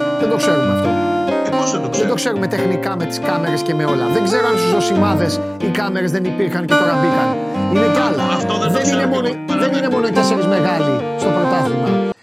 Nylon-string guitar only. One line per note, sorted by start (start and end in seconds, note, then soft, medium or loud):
0.00 0.61 C3 medium
0.00 0.16 D#3 medium
0.00 0.16 A#3 medium
0.00 0.17 D4 medium
0.19 0.62 D#3 medium
0.19 0.63 A#3 medium
0.19 0.63 D4 medium
0.63 1.47 G2 medium
0.83 1.23 D#3 medium
0.83 1.24 A#3 medium
0.83 1.24 D4 medium
1.27 1.89 C#4 medium
1.27 1.89 G4 medium
1.27 1.89 C5 medium
1.48 2.33 D#3 medium
1.92 2.54 C#4 medium
1.92 2.54 G4 medium
1.92 2.54 C5 medium
2.36 3.20 A#2 medium
2.57 2.97 C#4 medium
2.57 2.97 G4 medium
2.57 2.97 C5 medium
3.00 3.61 A3 medium
3.00 3.61 C4 medium
3.00 3.62 F4 medium
3.22 4.06 D3 medium
3.88 4.49 A3 medium
3.88 4.49 C4 medium
3.88 4.49 F4 medium
4.09 4.93 A2 medium
4.52 4.79 A3 medium
4.52 4.80 C4 soft
4.52 4.80 F4 medium
4.95 5.79 G2 medium
4.95 5.38 F3 soft
4.95 5.38 B3 medium
4.95 5.38 D#4 medium
5.60 6.21 F3 medium
5.60 6.21 B3 medium
6.25 6.64 F3 medium
6.25 6.64 B3 medium
6.25 6.65 D#4 medium
6.69 7.52 C3 medium
6.69 6.96 D#3 soft
6.69 6.96 A#3 soft
6.69 6.96 D4 medium
7.11 7.72 D#3 medium
7.11 7.72 A#3 medium
7.11 7.72 D4 medium
7.54 8.38 G2 medium
7.76 8.15 D#3 medium
7.76 8.16 A#3 medium
7.76 8.16 D4 medium
8.18 8.80 F#3 medium
8.18 8.80 C4 medium
8.18 8.80 D4 medium
8.39 9.24 G#2 medium
8.83 9.26 F#3 medium
8.83 9.26 C4 medium
8.83 9.27 D4 medium
9.26 10.11 D#3 medium
9.48 9.88 F#3 medium
9.48 9.88 C4 medium
9.48 9.89 D4 medium
9.91 10.53 A#3 medium
9.91 10.53 F4 medium
9.91 10.53 A4 medium
10.13 10.97 G3 medium
10.56 11.18 A#3 medium
10.56 11.18 F4 medium
10.56 11.18 A4 medium
10.99 11.83 D3 medium
11.21 11.61 A#3 medium
11.21 11.61 F4 medium
11.21 11.61 A4 medium
11.65 11.83 A#3 medium
11.65 11.83 F4 medium
11.65 11.83 A4 medium
11.86 12.12 G3 medium
11.86 12.12 A#3 soft
11.86 12.12 F4 medium
11.86 12.12 A4 medium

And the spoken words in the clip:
Δεν το ξέρουμε αυτό. Ε, πώς δεν το Δεν ξέρω. το ξέρουμε τεχνικά με τις κάμερες και με όλα. Δεν ξέρω αν στους ζωσιμάδες οι κάμερες δεν υπήρχαν και τώρα μπήκαν. Είναι κι Α, άλλα. αυτό δεν το είναι ξέρω κι μόνο, εγώ, παραδέχομαι. δεν είναι μόνο οι τέσσερις μεγάλοι στο πρωτάθλημα.